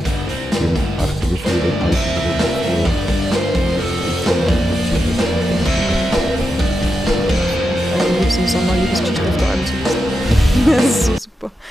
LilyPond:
<<
  \new Staff \with { instrumentName = "Lead electric guitar" } { \time 4/4 \key g \dorian \tempo 4 = 129 r2. d''4 | e''8 e''4. d''4 c''4 | a'4 c''8 d''4 r8 d''4 | e''8 e''4 r8 d''4. c''8~ |
c''4 c''8 f''2 r8 | r1 | }
  \new Staff \with { instrumentName = "Distorted electric guitar" } { \clef bass \time 4/4 \key g \dorian <g, d g>8 <c g c'>8 <g, d>8 <g, d g>8 <g, d>8 r8 <c g c'>8 <g, d g>8 | <c g c'>8 <c g c'>8 <c g c'>8 <c g c'>8 <g, d g>8 <g, d g>8 <g, d g>8 <f, c f>8 | <f, c f>8 <f, c f>8 <f, c f>8 <bes, f bes>8 <bes, f bes>8 <bes, f bes>8 <bes, f bes>8 <bes, f bes>8 | <c g c'>8 <c g c'>8 <c g c'>8 <c g c'>8 <g, d g>8 <g, d g>8 <g, d g>8 <f, c f>8 |
<f, c f>8 <f, c f>8 <f, c f>8 <bes, f bes>8 <bes, f bes>8 <bes, f bes>8 <bes, f bes>8 <bes, f bes>8 | <c g c'>8 <c g c'>8 <c g c'>8 <c g c'>8 <g, d g>8 <g, d g>8 <g, d g>8 <f, c f>8 | }
  \new Staff \with { instrumentName = "Distorted electric guitar" } { \clef bass \time 4/4 \key g \dorian r1 | <c g c'>2 <g, d g>4. <f, c f>8~ | <f, c f>4. <bes, f bes>2~ <bes, f bes>8 | <c g c'>2 <g, d g>4. <f, c f>8~ |
<f, c f>4. <bes, f bes>2~ <bes, f bes>8 | <c g c'>2 <g, d g>4. <f, c f>8 | }
  \new Staff \with { instrumentName = "Overdriven electric guitar" } { \clef bass \time 4/4 \key g \dorian <g, d g>8 <c g c'>8 <g, d>8 <g, d g>8 <g, d>8 r8 <c g c'>8 <g, d g>8 | <c g c'>8 <c g c'>8 <c g c'>8 <c g c'>8 <g, d g>8 <g, d g>8 <g, d g>8 <f, c f>8 | <f, c f>8 <f, c f>8 <f, c f>8 <bes, f bes>8 <bes, f bes>8 <bes, f bes>8 <bes, f bes>8 <bes, f bes>8 | <c g c'>8 <c g c'>8 <c g c'>8 <c g c'>8 <g, d g>8 <g, d g>8 <g, d g>8 <f, c f>8 |
<f, c f>8 <f, c f>8 <f, c f>8 <bes, f bes>8 <bes, f bes>8 <bes, f bes>8 <bes, f bes>8 <bes, f bes>8 | <c g c'>8 <c g c'>8 <c g c'>8 <c g c'>8 <g, d g>8 <g, d g>8 <g, d g>8 <f, c f>8 | }
  \new Staff \with { instrumentName = "Fingered electric bass" } { \clef bass \time 4/4 \key g \dorian g,,8 c,8 g,,8 g,,8 g,,8 r8 c,8 g,,8 | c,8 c,8 c,8 f,,8 g,,8 g,8 g,,8 r8 | f,,8 f,,8 f,,8 bes,,8 f,,8 g,8 f,4 | c,8 c,8 c,8 c,8 g,,8 g,8 g,,8 f,,8 |
f,,8 f,,8 a,,8 bes,,8 f,,8 g,8 f,4 | c,8 c,8 c,8 c,8 g,,8 g,8 g,,8 f,,8 | }
  \new DrumStaff \with { instrumentName = "Drums" } \drummode { \time 4/4 <hh bd>8 hh8 <hh sn>8 <hh bd>8 <hh bd>8 <hh bd>8 <hh sn>8 tommh16 tomfh16 | <cymc bd>8 hho8 <hho sn>8 hho8 <hho bd>8 <hho bd>8 <hho sn>8 <hho bd>16 sn16 | hho8 hho8 <hho sn>8 <hho bd>8 hho8 <hho bd>8 <hho sn>8 hho16 sn16 | <cymc bd>8 hho8 <hho sn>8 hho8 <hho bd>8 <hho bd>8 <hho sn>8 <cymc bd>16 sn16 |
r8 hho8 <hho sn>8 <hho bd>8 hho8 <hho bd>8 sn8 toml16 tomfh16 | <cymc bd>8 hho8 <hho sn>8 hho8 <hho bd>8 <hho bd>8 <hho sn>8 <hho bd>16 sn16 | }
>>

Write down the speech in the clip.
Gehe um 8 in der Früh weg meistens oder noch früher und bin vor neun, halb zehn meistens nicht daheim. Da Mhm. hat man dann halt nicht so viel Zeit zum Lesen. Ja, voll. Ich liebe es im Sommer, Liebesgeschichten auf der Alm zu lesen. das ist so super.